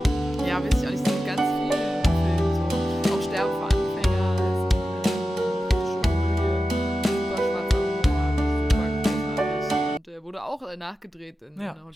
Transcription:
<<
  \new Staff \with { instrumentName = "Grand piano" } { \time 6/8 \key e \dorian \tempo 4. = 60 << { r2 fis''8 d''8 | r2. | r2. | r2. |
r2 d''8 fis''8 | } \\ { d8 cis'8 b8 cis''8 d'4 | e8 g'8 b8 g'8 b'8 g'8 | fis8 fis'8 cis'8 fis'8 ais'8 fis'8 | e8 g'8 b8 g'8 b'8 g'8 |
d8 d'8 a8 d'8 fis'8 d'8 | } >> }
  \new Staff \with { instrumentName = "Tonewheel organ" } { \time 6/8 \key e \dorian r2. | g'2. | ais'2. | fis''2.~ |
fis''2. | }
  \new Staff \with { instrumentName = "Tonewheel organ" } { \clef bass \time 6/8 \key e \dorian <d b>2. | <e d'>2. | <fis cis'>2. | <g e'>2. |
<d a>2. | }
  \new Staff \with { instrumentName = "Fingered electric bass" } { \clef bass \time 6/8 \key e \dorian d,2. | e,2. | fis,2. | e,2. |
d,2. | }
  \new DrumStaff \with { instrumentName = "Drums" } \drummode { \time 6/8 <bd cymr>8 cymr8 <bd cymr>8 <cymr sn>8 cymr8 cymr8 | <bd cymr>8 cymr8 cymr8 <cymr sn>8 cymr8 <bd cymr>8 | <bd cymr>8 cymr8 <bd cymr>8 <cymr sn>8 cymr8 <bd cymr>8 | <bd cymr>8 cymr8 cymr8 <cymr sn>8 cymr8 <bd cymr>8 |
<bd cymr>8 cymr8 <bd cymr>8 <cymr sn>8 cymr8 cymr8 | }
>>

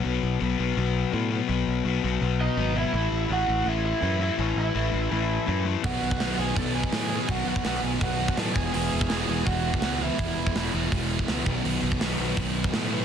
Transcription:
<<
  \new Staff \with { instrumentName = "Lead electric guitar" } { \time 4/4 \key b \mixolydian \tempo 4 = 166 r1 | r2 r8 <dis' dis''>4 <e' e''>8~ | <e' e''>4 <fis' fis''>4 <e' e''>8 <e' e''>4 <e' e''>8 | <cis' cis''>8 <e' e''>2. r8 |
<fis' fis''>4. <gis' gis''>8 <a' a''>8 <gis' gis''>4. | <fis' fis''>8 <fis' fis''>8 <fis' fis''>8 <gis' gis''>8 <fis' fis''>4 <a' a''>8 <gis' gis''>8 | <gis' gis''>2 <fis' fis''>4. <e' e''>8~ | <e' e''>4. r2 r8 |
r1 | }
  \new Staff \with { instrumentName = "Distorted electric guitar" } { \clef bass \time 4/4 \key b \mixolydian r1 | r1 | r1 | r1 |
<b, dis fis b dis'>4 <b, dis fis b dis'>8 <b, dis fis b dis'>8 <b, dis fis b dis'>4 <b, dis fis b dis'>8 <b, dis fis b dis'>8 | <b, dis fis b dis'>4 <b, dis fis b dis'>8 <b, dis fis b dis'>8 <b, dis fis b dis'>4 <b, dis fis b dis'>8 <e gis b e'>8 | <e gis b e'>4 <e gis b e'>8 <e gis b e'>8 <e gis b e'>4 <e gis b e'>8 <e gis b e'>8 | <e gis b e'>4 <e gis b e'>8 <e gis b e'>8 <e gis b e'>4 <e gis b e'>8 <b, dis fis b dis'>8 |
<b, dis fis b dis'>4 <b, dis fis b dis'>8 <b, dis fis b dis'>8 <b, dis fis b dis'>4 <b, dis fis b dis'>8 <b, dis fis b dis'>8 | }
  \new Staff \with { instrumentName = "Overdriven electric guitar" } { \clef bass \time 4/4 \key b \mixolydian <b, fis b>4 <b, fis b>8 <b, fis b>8 <b, fis b>4 <b, fis b>8 <b, fis b>8 | <b, fis b>4 <b, fis b>8 <b, fis b>8 <b, fis b>4 <b, fis b>8 <b, fis b>8 | <a, e a>4 <a, e a>8 <a, e a>8 <a, e a>4 <a, e a>8 <a, e a>8 | <a, e a>4 <a, e a>8 <a, e a>8 <a, e a>4 <a, e a>8 <a, e a>8 |
<b, fis b>4 <b, fis b>8 <b, fis b>8 <b, fis b>4 <b, fis b>8 <b, fis b>8 | <b, fis b>4 <b, fis b>8 <b, fis b>8 <b, fis b>4 <b, fis b>8 <e, b, e>8 | <e, b, e>4 <e, b, e>8 <e, b, e>8 <e, b, e>4 <e, b, e>8 <e, b, e>8 | <e, b, e>4 <e, b, e>8 <e, b, e>8 <e, b, e>4 <e, b, e>8 <b, fis b>8 |
<b, fis b>4 <b, fis b>8 <b, fis b>8 <b, fis b>4 <b, fis b>8 <b, fis b>8 | }
  \new Staff \with { instrumentName = "Picked electric bass" } { \clef bass \time 4/4 \key b \mixolydian b,,8 b,,8 b,,8 b,,8 b,,4 a,4 | b,,8 b,,8 b,,8 b,,8 b,,4 gis,,4 | a,,8 a,,8 a,,8 a,,8 a,,4 fis,4 | a,,8 a,,8 a,,8 a,,8 a,,4 fis,4 |
b,,8 b,,8 b,,8 b,,8 b,,4 a,4 | b,,8 b,,8 b,,8 b,,8 b,,4 a,8 e,,8 | e,,8 e,,8 e,,8 e,,8 e,,4 cis,4 | e,,8 e,,8 e,,8 e,,8 e,,4 cis,8 b,,8 |
b,,8 b,,8 b,,8 b,,8 b,,4 a,4 | }
  \new DrumStaff \with { instrumentName = "Drums" } \drummode { \time 4/4 r4 r4 r4 r4 | r4 r4 r4 r4 | r4 r4 r4 r4 | r4 r4 r4 r4 |
<hho bd>8. bd16 <hho sn>4 <hho bd>8. bd16 <hho sn>4 | <hho bd>8. bd16 <hho sn>4 <hho bd>8. bd16 <hho sn>8 bd8 | hho8. bd16 <hho sn>4 bd8. bd16 <hho sn>4 | <hho bd>8. bd16 <hho sn>4 <hho bd>8. bd16 <hho sn>8 bd8 |
hho8. bd16 <hho sn>4 bd8. bd16 <hho sn>4 | }
>>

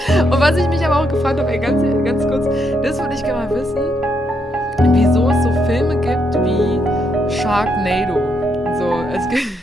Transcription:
<<
  \new Staff \with { instrumentName = "Grand piano" } { \time 9/8 \key e \major \tempo 4. = 38 dis''16 cis''16 gis''16 cis''16 gis'16 dis''16 cis''16 gis'16 dis''16 cis''16 dis''16 gis''16 dis''16 gis'16 cis''16 gis''16 a''16 gis''16 | fis''16 dis''16 gis''16 dis''16 gis'16 fis''16 dis''16 gis'16 fis''16 dis''16 fis''16 gis''16 fis''16 gis'16 dis''16 gis''16 a''16 gis''16 | }
  \new Staff \with { instrumentName = "Grand piano" } { \clef bass \time 9/8 \key e \major <e,, e,>4. <gis cis' dis'>2. | <e,, e,>4. <fis b dis'>2. | }
>>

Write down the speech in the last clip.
Und was ich mich aber auch gefragt habe, ey, ganz, ganz kurz, das würde ich gerne mal wissen, wieso es so Filme gibt wie Sharknado. So, es gibt,